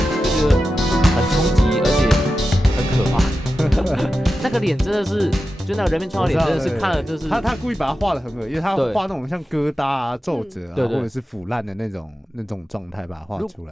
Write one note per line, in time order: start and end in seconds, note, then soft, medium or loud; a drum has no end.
0.00 0.47 D3 medium
0.00 0.49 F#3 medium
0.00 0.49 A3 medium
0.00 0.49 E4 medium
0.00 0.49 A4 loud
0.00 0.47 C5 loud
0.11 0.30 A3 medium
0.11 0.30 D4 medium
0.11 0.30 E4 medium
0.11 0.30 F#4 loud
0.11 snare soft
0.11 closed hi-hat soft
0.24 0.35 D1 medium
0.24 open hi-hat loud
0.24 tambourine medium
0.37 0.49 D1 medium
0.37 closed hi-hat medium
0.37 tambourine soft
0.50 0.62 E2 loud
0.50 1.57 E3 medium
0.50 2.63 F#3 medium
0.50 0.88 F#3 medium
0.50 1.57 B3 medium
0.50 0.88 B3 medium
0.50 0.88 E4 medium
0.50 2.63 F#4 medium
0.50 0.88 F#4 medium
0.50 0.63 B4 loud
0.50 1.57 B4 medium
0.50 kick loud
0.50 closed hi-hat medium
0.50 tambourine soft
0.65 closed hi-hat medium
0.78 0.89 E1 loud
0.78 1.60 B4 loud
0.78 open hi-hat loud
0.78 tambourine medium
0.90 1.02 E1 loud
0.90 1.11 F#3 medium
0.90 1.11 B3 medium
0.90 1.11 E4 medium
0.90 1.11 F#4 loud
0.90 closed hi-hat medium
0.90 tambourine soft
1.04 1.26 E2 loud
1.04 kick loud
1.04 snare loud
1.04 clap loud
1.04 closed hi-hat medium
1.04 tambourine soft
1.19 open hi-hat medium
1.31 1.42 E1 loud
1.31 snare soft
1.31 open hi-hat loud
1.31 high tom medium
1.31 tambourine medium
1.44 1.56 E1 loud
1.44 1.82 F#3 medium
1.44 1.82 A3 medium
1.44 1.82 D4 medium
1.44 1.82 F#4 medium
1.44 closed hi-hat medium
1.44 tambourine soft
1.58 1.69 D2 medium
1.58 2.64 D3 medium
1.58 2.64 A3 medium
1.58 2.64 A4 medium
1.58 1.83 C5 medium
1.58 kick loud
1.58 closed hi-hat medium
1.58 tambourine soft
1.72 closed hi-hat soft
1.85 1.96 D1 medium
1.85 2.22 F#3 loud
1.85 2.22 A3 medium
1.85 2.22 D4 medium
1.85 2.22 F#4 loud
1.85 2.35 D5 medium
1.85 open hi-hat loud
1.85 tambourine medium
1.99 2.10 D1 medium
1.99 kick medium
1.99 closed hi-hat medium
1.99 tambourine soft
2.11 2.23 D2 loud
2.11 kick loud
2.11 snare loud
2.11 clap loud
2.11 closed hi-hat medium
2.11 high tom medium
2.11 tambourine soft
2.25 2.45 F#3 medium
2.25 2.45 A3 medium
2.25 2.45 D4 medium
2.25 2.45 F#4 medium
2.25 closed hi-hat soft
2.25 high tom medium
2.38 2.50 D1 medium
2.38 open hi-hat loud
2.38 tambourine medium
2.52 2.63 D1 medium
2.52 closed hi-hat medium
2.52 mid tom medium
2.52 tambourine soft
2.65 2.76 C2 loud
2.65 3.02 G3 medium
2.65 3.02 C4 medium
2.65 3.02 D4 medium
2.65 3.02 G4 medium
2.65 kick loud
2.65 closed hi-hat medium
2.65 crash medium
2.65 impact medium
2.79 closed hi-hat medium
2.92 3.03 C3 loud
2.92 closed hi-hat medium
3.05 3.16 C3 loud
3.05 3.25 G3 medium
3.05 3.25 C4 medium
3.05 3.25 D4 medium
3.05 3.25 G4 loud
3.05 closed hi-hat medium
3.19 3.41 C2 loud
3.19 kick loud
3.19 snare loud
3.19 closed hi-hat medium
3.32 closed hi-hat medium
3.46 3.57 C3 medium
3.46 closed hi-hat medium
3.59 3.70 C3 loud
3.59 3.96 G3 medium
3.59 3.96 C4 medium
3.59 3.96 D4 medium
3.59 3.96 G4 medium
3.59 closed hi-hat medium
3.72 3.94 C2 medium
3.72 kick loud
3.72 closed hi-hat loud
3.86 closed hi-hat medium
3.99 4.10 C3 medium
3.99 4.36 G3 medium
3.99 4.36 C4 medium
3.99 4.36 D4 medium
3.99 4.36 G4 loud
3.99 closed hi-hat medium
4.13 4.24 C3 loud
4.13 closed hi-hat soft
4.25 4.37 C2 loud
4.25 kick loud
4.25 snare loud
4.25 closed hi-hat loud
4.39 4.59 G3 medium
4.39 4.59 C4 medium
4.39 4.59 D4 medium
4.39 4.59 G4 medium
4.39 snare soft
4.39 closed hi-hat soft
4.53 4.64 C3 medium
4.53 closed hi-hat medium
4.66 4.77 C3 medium
4.66 closed hi-hat medium
4.79 4.91 G1 loud
4.79 5.17 G3 medium
4.79 5.17 B3 medium
4.79 5.17 D4 medium
4.79 5.17 G4 medium
4.79 kick loud
4.79 closed hi-hat medium
4.93 closed hi-hat medium
5.06 5.17 G2 loud
5.06 closed hi-hat medium
5.20 5.31 G2 loud
5.20 5.39 G3 medium
5.20 5.39 B3 medium
5.20 5.39 D4 medium
5.20 5.39 G4 medium
5.20 closed hi-hat medium
5.33 5.55 G1 loud
5.33 kick loud
5.33 snare loud
5.33 closed hi-hat medium
5.47 closed hi-hat medium
5.59 5.71 G2 medium
5.59 closed hi-hat medium
5.73 5.84 G2 medium
5.73 6.10 G3 medium
5.73 6.10 B3 medium
5.73 6.10 D4 medium
5.73 6.10 G4 medium
5.73 closed hi-hat medium
5.87 5.98 G1 medium
5.87 kick loud
5.87 closed hi-hat medium
6.00 closed hi-hat medium
6.13 6.25 G2 medium
6.13 6.50 G3 medium
6.13 6.50 B3 medium
6.13 6.50 D4 medium
6.13 6.50 G4 loud
6.13 closed hi-hat medium
6.26 6.38 G2 loud
6.26 kick medium
6.26 closed hi-hat medium
6.40 6.62 G1 medium
6.40 kick loud
6.40 snare loud
6.40 closed hi-hat loud
6.53 6.73 G3 medium
6.53 6.73 B3 medium
6.53 6.73 D4 medium
6.53 6.73 G4 medium
6.53 closed hi-hat soft
6.67 6.78 G2 medium
6.67 closed hi-hat medium
6.80 6.92 G2 medium
6.80 closed hi-hat medium
6.93 7.05 D2 loud
6.93 7.31 A3 medium
6.93 7.31 D4 medium
6.93 7.31 E4 medium
6.93 7.31 F#4 medium
6.93 kick loud
6.93 closed hi-hat medium
7.07 closed hi-hat medium
7.21 7.32 D1 loud
7.21 closed hi-hat medium
7.34 7.45 D1 medium
7.34 7.54 A3 medium
7.34 7.54 D4 medium
7.34 7.54 E4 medium
7.34 7.54 F#4 medium
7.34 closed hi-hat medium
7.47 7.69 D2 medium
7.47 kick loud
7.47 snare loud
7.47 closed hi-hat medium
7.60 closed hi-hat soft
7.74 7.85 D1 medium
7.74 closed hi-hat medium
7.88 7.99 D1 medium
7.88 8.25 A3 medium
7.88 8.25 D4 medium
7.88 8.25 E4 medium
7.88 8.25 F#4 medium
7.88 closed hi-hat medium
8.01 8.23 D2 medium
8.01 kick loud
8.01 closed hi-hat medium
8.15 closed hi-hat medium
8.28 8.39 D1 medium
8.28 8.65 A3 medium
8.28 8.65 D4 medium
8.28 8.65 E4 medium
8.28 8.65 F#4 loud
8.28 closed hi-hat medium
8.41 8.52 D1 loud
8.41 closed hi-hat soft
8.55 8.66 D2 loud
8.55 kick loud
8.55 snare loud
8.55 closed hi-hat loud
8.68 8.88 A3 medium
8.68 8.88 D4 medium
8.68 8.88 E4 medium
8.68 8.88 F#4 medium
8.68 snare soft
8.68 closed hi-hat soft
8.81 8.92 D1 medium
8.81 closed hi-hat medium
8.94 9.06 D1 medium
8.94 closed hi-hat medium
9.08 9.20 E2 loud
9.08 9.45 F#3 medium
9.08 9.45 B3 medium
9.08 9.45 E4 medium
9.08 9.45 F#4 medium
9.08 kick loud
9.08 closed hi-hat medium
9.23 closed hi-hat medium
9.35 9.46 E1 medium
9.35 closed hi-hat medium
9.48 9.59 E1 loud
9.48 9.68 F#3 medium
9.48 9.68 B3 medium
9.48 9.68 E4 medium
9.48 9.68 F#4 medium
9.48 closed hi-hat soft
9.62 9.84 E2 loud
9.62 kick loud
9.62 snare loud
9.62 closed hi-hat medium
9.75 closed hi-hat soft
9.88 10.00 E1 medium
9.88 closed hi-hat medium
10.02 10.13 E1 medium
10.02 10.39 F#3 medium
10.02 10.39 B3 medium
10.02 10.39 E4 medium
10.02 10.39 F#4 medium
10.02 closed hi-hat soft
10.15 10.26 E2 medium
10.15 kick loud
10.15 closed hi-hat medium
10.29 closed hi-hat soft
10.42 10.53 E1 medium
10.42 10.62 F#3 medium
10.42 10.62 B3 medium
10.42 10.62 E4 medium
10.42 10.62 F#4 medium
10.42 closed hi-hat medium
10.55 10.67 E1 medium
10.55 kick medium
10.55 closed hi-hat medium
10.69 10.91 E2 medium
10.69 kick loud
10.69 snare loud
10.69 closed hi-hat medium
10.82 11.14 F#3 medium
10.82 11.14 B3 medium
10.82 11.14 E4 medium
10.82 11.14 F#4 medium
10.82 closed hi-hat soft
10.96 11.07 E1 medium
10.96 closed hi-hat medium
11.08 11.20 E1 medium
11.08 closed hi-hat medium